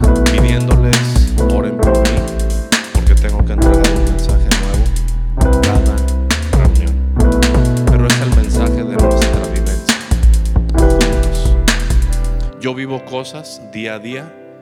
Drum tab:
HH |xxxxxxx-xxxxxx--|xxxxxxo-xxxxxx--|xxxxxxx-xxxxxx--|xxxxxxx-xxxxxx--|
SD |--o-----o-------|--o-----o-------|--o-----o-------|--o-----o-------|
BD |o--o--o---o-----|o--o------oo--o-|o--o--o---o-----|o--o------oo----|

HH |xxxxxxx-xxxxxx--|xxxxxxo-xxxxxx--|xxxxxxx-xxxxxx--|
SD |--o-----o-------|--o-----o-------|--o-----o-------|
BD |o--o--o---o-----|o--o------oo--o-|o--o--o---o-----|